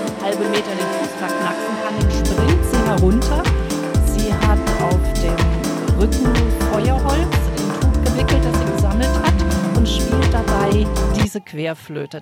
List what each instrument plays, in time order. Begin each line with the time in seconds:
Already playing: ambient pad E5, riser
0.07 ambient pad F3 D4 C5, kalimba A3, tine electric piano E4 F4 C5, kick, closed hi-hat, high conga, cabasa
0.20 closed hi-hat
0.31 high conga, cabasa
0.44 tine electric piano E4 F4 C5, kalimba A4, cross-stick, clap, high conga, cabasa
0.56 kick, cross-stick, clap, closed hi-hat, cabasa
0.69 kalimba G3, cabasa
0.80 tine electric piano E4 F4 C5, kalimba G4, cabasa
0.93 closed hi-hat, cabasa
1.04 kick, closed hi-hat, swell, cabasa
1.17 kalimba D4, tine electric piano E4 F4 C5, cabasa
1.28 kalimba D4, tine electric piano E4 F4 C5, high conga, cabasa
1.41 kalimba A3, low conga, cabasa
1.77 high tom
1.90 mid tom
2.01 analog synth bass A1, kalimba A3, ambient pad C4 G4, tine electric piano G4 A4 C5, kick, closed hi-hat, cabasa
2.14 kalimba D4, closed hi-hat
2.25 kalimba C4, open hi-hat, cabasa
2.38 analog synth bass E2, tine electric piano G4 A4 C5, kalimba A4, darbuka tek, low conga, cabasa
2.49 kalimba E4, kick, cross-stick, clap, closed hi-hat, cabasa
2.63 cabasa
2.73 analog synth bass A1, kalimba C4, tine electric piano G4 A4 C5, open hi-hat, darbuka ka, high conga, darbuka tek, cabasa
2.86 kalimba G4, closed hi-hat, low conga, cabasa
2.98 kalimba D4, kick, closed hi-hat, high conga, low conga, cabasa
3.10 analog synth bass A1, tine electric piano G4 A4 C5, high conga, cabasa
3.22 open hi-hat, darbuka tek, cabasa
3.35 cabasa
3.45 analog synth bass A1, tine electric piano G4 A4 C5, kick, cross-stick, clap, closed hi-hat, low conga, cabasa
3.59 kalimba E3
3.70 kalimba D4, open hi-hat, darbuka ka, high conga, cabasa
3.83 darbuka tek, cabasa
3.94 analog synth bass F1, kalimba A3, tine electric piano F4 A4 E5, kick, closed hi-hat, cabasa
4.07 kalimba D4, closed hi-hat
4.19 kalimba C4, open hi-hat, cabasa
4.31 analog synth bass C2, tine electric piano F4 A4 E5, kalimba A4, kick, darbuka tek, low conga, cabasa
4.43 kalimba E4, kick, cross-stick, clap, closed hi-hat, cabasa
4.56 cabasa
4.66 analog synth bass F1, kalimba C4, tine electric piano F4 A4 E5, open hi-hat, darbuka ka, high conga, darbuka tek, cabasa
4.79 kalimba G4, closed hi-hat, low conga, cabasa
4.91 kalimba D4, kick, closed hi-hat, cabasa
5.04 analog synth bass F1, tine electric piano F4 A4 E5, cabasa
5.15 open hi-hat, high conga, cabasa
5.29 darbuka ka, cabasa
5.39 analog synth bass F1, tine electric piano F4 A4 E5, kick, cross-stick, clap, closed hi-hat, high conga, cabasa
5.52 kalimba E3, clap
5.64 kalimba D4, open hi-hat, high conga, darbuka tek, cabasa
5.77 darbuka ka, cabasa
5.88 analog synth bass C2, ambient pad D3 E5, kalimba A3, tine electric piano E4 A4 A#4 D5, kick, closed hi-hat, cabasa
6.01 kalimba D4, closed hi-hat
6.12 kalimba C4, open hi-hat, cabasa
6.25 analog synth bass G1, tine electric piano E4 A4 A#4 D5, kalimba A4, darbuka tek, low conga, cabasa
6.36 kalimba E4, kick, cross-stick, clap, closed hi-hat, cabasa
6.50 cabasa
6.60 analog synth bass C2, kalimba C4, tine electric piano E4 A4 A#4 D5, open hi-hat, darbuka ka, high conga, darbuka tek, cabasa
6.73 kalimba G4, closed hi-hat, low conga, cabasa
6.84 kalimba D4, kick, closed hi-hat, high conga, low conga, cabasa
6.97 analog synth bass C2, tine electric piano E4 A4 A#4 D5, high conga, cabasa
7.09 open hi-hat, darbuka tek, cabasa
7.23 cabasa
7.33 analog synth bass C2, tine electric piano E4 A4 A#4 D5, kick, cross-stick, clap, closed hi-hat, low conga, cabasa
7.46 kalimba E3
7.57 kalimba D4, open hi-hat, darbuka ka, high conga, cabasa
7.70 darbuka tek, cabasa
7.81 analog synth bass D2, ambient pad F3 C4, kalimba A3, tine electric piano E4 F4 C5, kick, closed hi-hat, cabasa
7.94 kalimba D4, closed hi-hat
8.06 kalimba C4, open hi-hat, darbuka ka, cabasa
8.19 analog synth bass A1, tine electric piano E4 F4 C5, kalimba A4, kick, closed hi-hat, darbuka tek, low conga, cabasa
8.30 kalimba E4, kick, cross-stick, clap, closed hi-hat, cabasa
8.43 closed hi-hat, cabasa
8.54 analog synth bass D2, kalimba C4, tine electric piano E4 F4 C5, open hi-hat, darbuka ka, darbuka tek, high conga, cabasa
8.67 kalimba G4, closed hi-hat, low conga, cabasa
8.78 kalimba D4, kick, closed hi-hat, cabasa
8.91 analog synth bass C2, tine electric piano E4 F4 C5, closed hi-hat, cabasa
9.03 kalimba D4, tine electric piano E4 F4 C5, open hi-hat, high conga, cabasa
9.15 kalimba A3, darbuka ka, cabasa
9.27 analog synth bass D2, kalimba G3, kick, cross-stick, clap, closed hi-hat, high conga, cabasa
9.39 kalimba E4, tine electric piano E4 F4 C5, clap
9.50 kalimba G3, open hi-hat, darbuka tek, high conga, cabasa
9.64 kalimba E4, darbuka ka, cabasa
9.75 analog synth bass A1, ambient pad C3 G3, kalimba A3, tine electric piano G4 A4 C5, kick, closed hi-hat, cabasa
9.88 kalimba D4, closed hi-hat
9.99 kalimba C4, open hi-hat, cabasa
10.12 analog synth bass E2, tine electric piano G4 A4 C5, kalimba A4, darbuka tek, low conga, cabasa
10.23 kalimba E4, kick, cross-stick, clap, closed hi-hat, cabasa
10.37 cabasa
10.48 analog synth bass A1, kalimba C4, tine electric piano G4 A4 C5, open hi-hat, darbuka ka, high conga, darbuka tek, cabasa
10.60 kalimba G4, closed hi-hat, low conga, cabasa
10.71 kalimba D4, kick, closed hi-hat, high conga, low conga, cabasa
10.85 analog synth bass A1, tine electric piano G4 A4 C5, high conga, cabasa
10.96 open hi-hat, darbuka tek, cabasa
11.09 cabasa
11.20 analog synth bass A1, tine electric piano G4 A4 C5, kick, cross-stick, clap, closed hi-hat, low conga, cabasa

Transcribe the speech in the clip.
halbe Meter den Fuß verknacksen kann, den springt sie herunter. Sie hat auf dem Rücken Feuerholz in ein Tuch gewickelt, das sie gesammelt hat und spielt dabei diese Querflöte.